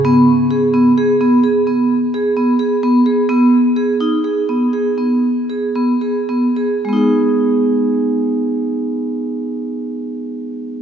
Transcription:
\new Staff \with { instrumentName = "Vibraphone" } { \time 7/4 \key gis \minor \tempo 4 = 120 b4 gis'8 b8 gis'8 b8 gis'8 b4 gis'8 b8 gis'8 b8 gis'8 | b4 gis'8 dis'8 gis'8 b8 gis'8 b4 gis'8 b8 gis'8 b8 gis'8 | <gis b dis' gis'>1.~ <gis b dis' gis'>4 | }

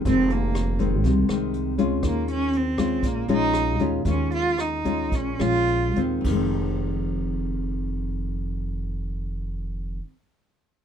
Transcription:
<<
  \new Staff \with { instrumentName = "Cello" } { \time 4/4 \key f \minor \tempo 4 = 110 c'8 bes4 r2 r8 | bes8 des'8 c'4 bes8 ees'4 r8 | des'8 f'8 ees'4 des'8 f'4 r8 | r1 |
r1 | }
  \new Staff \with { instrumentName = "Nylon-string guitar" } { \clef bass \time 4/4 \key f \minor << { <ees aes c'>4. <ees aes c'>4 <ees aes c'>4 <aes des' f'>8~ | <aes des' f'>4. <aes des' f'>4 <aes des' f'>4 <aes des' f'>8 | <aes des' f'>4. <aes des' f'>4 <aes des' f'>4 <ees aes c'>8~ | <ees aes c'>4 r2. |
r1 | } \\ { f,2 c2 | ees2 bes,2 | ees2 bes,2 | <f, ees aes c'>1~ |
<f, ees aes c'>1 | } >> }
  \new Staff \with { instrumentName = "Upright bass" } { \clef bass \time 4/4 \key f \minor f,,2 c,8 r4 des,8 | ees,2 bes,,8 bes,,4 ees,8 | ees,2 bes,,8 bes,,4 ees,8 | f,,1~ |
f,,1 | }
  \new DrumStaff \with { instrumentName = "Drums" } \drummode { \time 4/4 <hh bd>8 hh8 <hh ss>8 <hh bd>8 <hh bd>8 <hh ss>8 hh8 <hh bd>8 | <hh bd ss>8 hh8 hh8 <hh bd ss>8 <hh bd>8 hh8 <hh ss>8 <hh bd>8 | <hh bd>8 hh8 <hh ss>8 <hh bd>8 <hh bd>8 <hh ss>8 hh8 <hh bd>8 | <cymc bd>4 r4 r4 r4 |
r4 r4 r4 r4 | }
>>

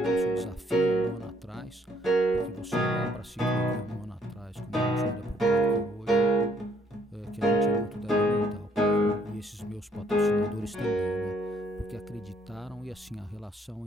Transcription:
\new Staff \with { instrumentName = "Nylon-string guitar" } { \clef bass \time 4/4 \key fis \major \tempo 4 = 89 <fis cis' fis' ais'>8 <fis cis'>8 <fis cis' fis' ais'>8 <fis cis'>16 <fis cis'>8 <fis cis'>8 <fis cis'>16 <fis cis' fis' ais'>8 <fis cis'>16 <fis cis'>16 | <b, dis fis b dis' b'>8 <b, dis fis>8 <b, dis fis b dis' b'>8 <b, dis fis>16 <b, dis fis>8 <b, dis fis>8 <b, dis fis>16 <b, dis fis b dis' b'>8 <b, dis fis>16 <b, dis fis>16 | <cis gis cis' eis' ais'>8 <cis gis>8 <cis gis cis' eis' ais'>8 <cis gis>16 <cis gis>8 <cis gis>8 <cis gis>16 <cis gis cis' eis' ais'>8 <cis gis>16 <cis gis>16 | <gis, dis gis b dis' gis'>8 <gis, dis gis>8 <gis, dis gis b dis' gis'>8 <gis, dis gis>16 <gis, dis gis>8 <gis, dis gis>8 <gis, dis gis>16 <gis, dis gis b dis' gis'>8 <gis, dis gis>16 <gis, dis gis>16 |
<fis cis' fis' ais'>1 | }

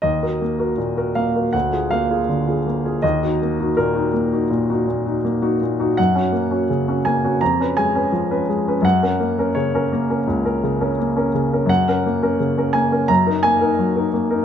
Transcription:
\new Staff \with { instrumentName = "Grand piano" } { \time 4/4 \key ees \minor \tempo 4 = 84 << { ees''4. f''8 ges''8 f''4. | ees''4 bes'2~ bes'8 r8 | ges''4. aes''8 bes''8 aes''4. | ges''4 des''2~ des''8 r8 |
ges''4. aes''8 bes''8 aes''4. | } \\ { ees,16 <ges' bes'>16 bes16 <ges' bes'>16 bes,16 <ges' bes'>16 bes16 <ges' bes'>16 d,16 <f' aes'>16 bes16 <f' aes'>16 d16 <f' aes'>16 bes16 <f' aes'>16 | ees,16 <ees' ges'>16 bes16 <ees' ges'>16 bes,16 <ees' ges'>16 bes16 <ees' ges'>16 bes,16 <ees' ges'>16 bes,16 <ees' ges'>16 bes16 <ees' ges'>16 bes,16 <ees' ges'>16 | ges,16 <des' ges'>16 bes16 <des' ges'>16 des16 <des' ges'>16 bes16 <des' ges'>16 f,16 <des' ces''>16 aes16 <des' ces''>16 f16 <des' ces''>16 aes16 <des' ces''>16 | ges,16 <des' bes'>16 bes16 <des' bes'>16 des16 <des' bes'>16 bes16 <des' bes'>16 des,16 <des' bes'>16 des16 <des' bes'>16 bes16 <des' bes'>16 des16 <des' bes'>16 |
ges,16 <des' bes'>16 bes16 <des' bes'>16 des16 <des' bes'>16 bes16 <des' bes'>16 ges,16 <ees' bes'>16 bes16 <ees' bes'>16 ges16 <ees' bes'>16 bes16 <ees' bes'>16 | } >> }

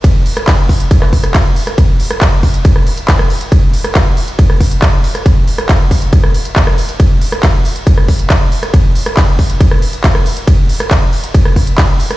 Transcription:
\new DrumStaff \with { instrumentName = "Drums" } \drummode { \time 4/4 \tempo 4 = 138 <hh bd cymr>8 hho16 <hh ss>16 <hc hh bd cymr>8 <hho bd>16 hh16 <hh bd cymr>16 <hc ss>16 <hho bd>16 <hh ss>16 <hc hh bd cymr>8 hho16 <hh ss>16 | <hh bd cymr>8 hho16 <hh ss>16 <hc hh bd cymr>8 <hho bd>16 hh16 <hh bd cymr>16 ss16 hho16 hh16 <hc hh bd cymr>16 ss16 hho16 hh16 | <hh bd cymr>8 hho16 <hh ss>16 <hc hh bd cymr>8 hho16 hh16 <hh bd cymr>16 ss16 <hho bd>16 hh16 <hc hh bd cymr>8 hho16 <hh ss>16 | <hh bd cymr>8 hho16 <hh ss>16 <hc hh bd cymr>8 <hho bd>16 hh16 <hh bd cymr>16 ss16 hho16 hh16 <hc hh bd cymr>16 ss16 hho16 hh16 |
<hh bd cymr>8 hho16 <hh ss>16 <hc hh bd cymr>8 hho16 hh16 <hh bd cymr>16 ss16 <hho bd>16 hh16 <hc hh bd cymr>8 hho16 <hh ss>16 | <hh bd cymr>8 hho16 <hh ss>16 <hc hh bd cymr>8 <hho bd>16 hh16 <hh bd cymr>16 ss16 hho16 hh16 <hc hh bd cymr>16 ss16 hho16 hh16 | <hh bd cymr>8 hho16 <hh ss>16 <hc hh bd cymr>8 hho16 hh16 <hh bd cymr>16 ss16 <hho bd>16 hh16 <hc hh bd cymr>8 hho16 <hh ss>16 | }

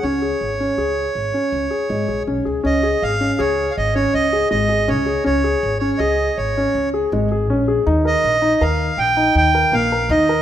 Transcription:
<<
  \new Staff \with { instrumentName = "Accordion" } { \time 7/4 \key des \major \tempo 4 = 161 des''1. r4 | ees''4 f''4 des''8.~ des''32 f''32 ees''8 des''8 ees''4 ees''4 des''4 | des''4. des''8 ees''4 des''4. r2 r8 | r8 ees''4. f''4 g''4 g''4 f''4 ees''4 | }
  \new Staff \with { instrumentName = "Grand piano" } { \time 7/4 \key des \major des'8 aes'4 des'8 aes'4 r8 des'4 aes'8 aes8 aes'8 des'8 aes'8 | des'8 aes'4 des'8 aes'4 r8 des'4 aes'8 aes8 aes'8 des'8 aes'8 | des'8 aes'4 des'8 aes'4 r8 des'4 aes'8 aes8 aes'8 des'8 aes'8 | ees'8 bes'4 ees'8 bes'4 r8 ees'4 bes'8 bes8 bes'8 ees'8 bes'8 | }
  \new Staff \with { instrumentName = "Upright bass" } { \clef bass \time 7/4 \key des \major des,4 aes,,4 des,4 aes,,8 r8 des,8 r8 aes,,8 bes,,8 ces,8 des,8 | des,4 aes,,4 des,4 aes,,4 des,4 aes,,4 des,4 | des,4 aes,,4 des,4 aes,,4 des,4 aes,,4 bes,,4 | ees,4 bes,,4 ees,4 bes,,4 ees,4 bes,,4 ees,4 | }
>>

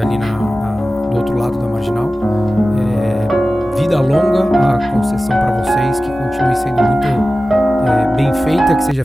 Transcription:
\new Staff \with { instrumentName = "Felt piano" } { \time 12/8 \key des \major \tempo 4. = 54 << { r1 r8 des''4 ees''8 | f''4 ges''8 aes''4 ges''8 f''4 ees''8 ges''4 aes''8 | } \\ { des,8 aes8 des'8 f'8 des'8 f'8 aes,8 aes8 des'8 f'8 des'8 f'8 | des,8 aes8 des'8 f'8 des'8 f'8 des,8 aes8 c'8 ees'8 c'8 ees'8 | } >> }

